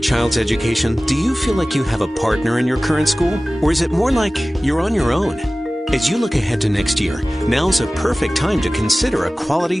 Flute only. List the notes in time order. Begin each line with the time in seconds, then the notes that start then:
1.00 C#6
1.90 A#5
2.79 G#5
3.48 A#5
4.38 G#5
4.57 F#5
5.27 F5
8.15 C#6
8.59 C6
9.04 A#5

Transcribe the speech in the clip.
child's education, do you feel like you have a partner in your current school? Or is it more like you're on your own? As you look ahead to next year, now's a perfect time to consider a quality